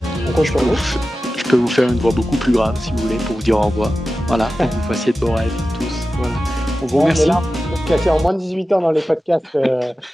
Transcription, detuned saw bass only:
0, 0, Header, 1, 2, 480
1, 0, Start_track
1, 0, Key_signature, -4, "minor"
1, 0, Tempo, 434783
1, 166, Time_signature, 4, 2, 24, 8
1, 9138, End_track
2, 0, Start_track
2, 0, Title_t, "Detuned saw bass"
2, 0, Program_c, 0, 39
2, 0, Note_on_c, 0, 41, 96
2, 499, Note_off_c, 0, 41, 0
2, 533, Note_on_c, 0, 34, 94
2, 980, Note_off_c, 0, 34, 0
2, 1004, Note_on_c, 0, 34, 92
2, 1123, Note_off_c, 0, 34, 0
2, 2083, Note_on_c, 0, 29, 98
2, 2417, Note_off_c, 0, 29, 0
2, 2447, Note_on_c, 0, 29, 93
2, 2898, Note_off_c, 0, 29, 0
2, 2927, Note_on_c, 0, 29, 93
2, 3617, Note_off_c, 0, 29, 0
2, 3761, Note_on_c, 0, 36, 95
2, 4336, Note_off_c, 0, 36, 0
2, 4369, Note_on_c, 0, 29, 96
2, 4819, Note_off_c, 0, 29, 0
2, 4850, Note_on_c, 0, 29, 90
2, 5328, Note_on_c, 0, 41, 83
2, 5345, Note_off_c, 0, 29, 0
2, 5427, Note_off_c, 0, 41, 0
2, 5684, Note_on_c, 0, 36, 91
2, 5889, Note_off_c, 0, 36, 0
2, 5929, Note_on_c, 0, 34, 99
2, 6260, Note_off_c, 0, 34, 0
2, 6291, Note_on_c, 0, 34, 98
2, 6739, Note_off_c, 0, 34, 0
2, 6771, Note_on_c, 0, 34, 96
2, 7460, Note_off_c, 0, 34, 0
2, 7605, Note_on_c, 0, 41, 97
2, 8179, Note_off_c, 0, 41, 0
2, 8207, Note_on_c, 0, 34, 97
2, 8657, Note_off_c, 0, 34, 0
2, 8688, Note_on_c, 0, 34, 95
2, 9138, Note_off_c, 0, 34, 0
2, 9138, End_track
0, 0, End_of_file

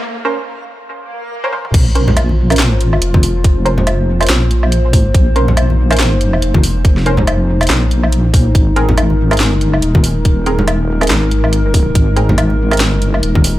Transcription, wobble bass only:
0, 0, Header, 1, 2, 480
1, 0, Start_track
1, 0, Key_signature, -5, "minor"
1, 0, Tempo, 425532
1, 44, Time_signature, 4, 2, 24, 8
1, 15325, End_track
2, 0, Start_track
2, 0, Title_t, "Wobble bass"
2, 0, Program_c, 0, 39
2, 1963, Note_on_c, 0, 34, 100
2, 2967, Note_off_c, 0, 34, 0
2, 2967, Note_on_c, 0, 33, 100
2, 3249, Note_off_c, 0, 33, 0
2, 3249, Note_on_c, 0, 32, 100
2, 3387, Note_off_c, 0, 32, 0
2, 3403, Note_on_c, 0, 29, 97
2, 4827, Note_off_c, 0, 29, 0
2, 4842, Note_on_c, 0, 34, 98
2, 5508, Note_off_c, 0, 34, 0
2, 5508, Note_on_c, 0, 33, 98
2, 5787, Note_off_c, 0, 33, 0
2, 5804, Note_on_c, 0, 34, 100
2, 6943, Note_off_c, 0, 34, 0
2, 6943, Note_on_c, 0, 31, 100
2, 7228, Note_off_c, 0, 31, 0
2, 7240, Note_on_c, 0, 29, 98
2, 8666, Note_off_c, 0, 29, 0
2, 8683, Note_on_c, 0, 34, 98
2, 9627, Note_off_c, 0, 34, 0
2, 9644, Note_on_c, 0, 32, 99
2, 10648, Note_off_c, 0, 32, 0
2, 10648, Note_on_c, 0, 31, 99
2, 10930, Note_off_c, 0, 31, 0
2, 10930, Note_on_c, 0, 30, 99
2, 11068, Note_off_c, 0, 30, 0
2, 11081, Note_on_c, 0, 27, 97
2, 12506, Note_off_c, 0, 27, 0
2, 12522, Note_on_c, 0, 32, 96
2, 13467, Note_off_c, 0, 32, 0
2, 13481, Note_on_c, 0, 32, 99
2, 14485, Note_off_c, 0, 32, 0
2, 14485, Note_on_c, 0, 31, 99
2, 14767, Note_off_c, 0, 31, 0
2, 14767, Note_on_c, 0, 30, 99
2, 14906, Note_off_c, 0, 30, 0
2, 14924, Note_on_c, 0, 27, 98
2, 15325, Note_off_c, 0, 27, 0
2, 15325, End_track
0, 0, End_of_file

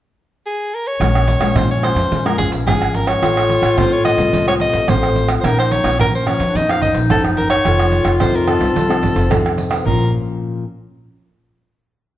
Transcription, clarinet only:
0, 0, Header, 1, 2, 480
1, 0, Start_track
1, 0, Key_signature, -5, "minor"
1, 0, Tempo, 552995
1, 871, Time_signature, 4, 2, 24, 8
1, 10564, End_track
2, 0, Start_track
2, 0, Title_t, "Clarinet"
2, 0, Program_c, 0, 71
2, 873, Note_on_c, 0, 61, 86
2, 2762, Note_off_c, 0, 61, 0
2, 2798, Note_on_c, 0, 65, 118
2, 4451, Note_off_c, 0, 65, 0
2, 4664, Note_on_c, 0, 65, 63
2, 4727, Note_on_c, 0, 63, 88
2, 4740, Note_off_c, 0, 65, 0
2, 5144, Note_on_c, 0, 60, 62
2, 5157, Note_off_c, 0, 63, 0
2, 5208, Note_on_c, 0, 61, 84
2, 5221, Note_off_c, 0, 60, 0
2, 5624, Note_off_c, 0, 61, 0
2, 5629, Note_on_c, 0, 62, 68
2, 5684, Note_on_c, 0, 63, 96
2, 5697, Note_off_c, 0, 62, 0
2, 6644, Note_on_c, 0, 65, 111
2, 6657, Note_off_c, 0, 63, 0
2, 8318, Note_off_c, 0, 65, 0
2, 8556, Note_on_c, 0, 65, 71
2, 8778, Note_off_c, 0, 65, 0
2, 10564, End_track
0, 0, End_of_file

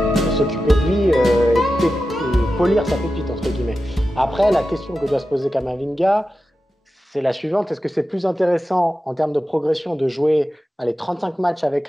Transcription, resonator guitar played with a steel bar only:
0, 0, Header, 1, 2, 480
1, 0, Start_track
1, 0, Tempo, 545455
1, 618, Time_signature, 3, 2, 24, 8
1, 8943, End_track
2, 0, Start_track
2, 0, Title_t, "Resonator guitar played with a steel bar"
2, 0, Program_c, 0, 25
2, 0, Note_on_c, 0, 76, 99
2, 389, Note_off_c, 0, 76, 0
2, 613, Note_on_c, 0, 68, 84
2, 993, Note_on_c, 0, 71, 93
2, 1014, Note_off_c, 0, 68, 0
2, 1358, Note_off_c, 0, 71, 0
2, 1368, Note_on_c, 0, 73, 92
2, 1844, Note_off_c, 0, 73, 0
2, 1847, Note_on_c, 0, 71, 96
2, 2243, Note_off_c, 0, 71, 0
2, 2243, Note_on_c, 0, 69, 96
2, 2331, Note_off_c, 0, 69, 0
2, 2331, Note_on_c, 0, 69, 76
2, 2521, Note_off_c, 0, 69, 0
2, 2525, Note_on_c, 0, 68, 74
2, 3269, Note_off_c, 0, 68, 0
2, 3497, Note_on_c, 0, 69, 77
2, 3856, Note_off_c, 0, 69, 0
2, 3893, Note_on_c, 0, 71, 88
2, 3976, Note_off_c, 0, 71, 0
2, 3980, Note_on_c, 0, 73, 95
2, 4358, Note_off_c, 0, 73, 0
2, 4362, Note_on_c, 0, 76, 88
2, 4449, Note_off_c, 0, 76, 0
2, 4466, Note_on_c, 0, 75, 89
2, 4764, Note_off_c, 0, 75, 0
2, 4765, Note_on_c, 0, 73, 86
2, 6163, Note_off_c, 0, 73, 0
2, 8943, End_track
0, 0, End_of_file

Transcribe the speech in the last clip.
s'occuper de lui et, polir sa pépite, entre guillemets. Après, la question que doit se poser Kamavinga, c'est la suivante. Est-ce que c'est plus intéressant en termes de progression de jouer les 35 matchs avec